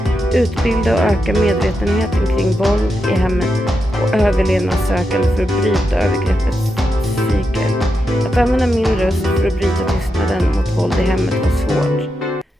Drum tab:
HH |-xox-xox-xox-xox|-xox-xox-xox-xox|-xox-xox-xox-xox|-xox-xox-xox-xox|
SH |xxxxxxxxxxxxxxxx|xxxxxxxxxxxxxxxx|xxxxxxxxxxxxxxxx|xxxxxxxxxxxxxxxx|
CP |----x-------x---|----x-------x-x-|----x-------x---|----x-------x---|
SD |----o-------o---|----o-------o---|----o-------o---|----o-------o---|
BD |o---o---o---o---|o---o---o---o---|o---o---o---o---|o---o---o---o---|

HH |-xox-xox-xox-xox|-xox-xox-xox----|
SH |xxxxxxxxxxxxxxxx|xxxxxxxxxxxx----|
CP |----x-------x---|----x-----------|
SD |----o-------o---|----o-----------|
BD |o---o---o---o---|o---o---o-------|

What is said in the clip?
utbilda och öka medvetenheten kring våld i hemmet och överlevnadssökande för att bryta övergreppets cykel. Att använda min röst för att bryta tystnaden mot våld i hemmet var svårt.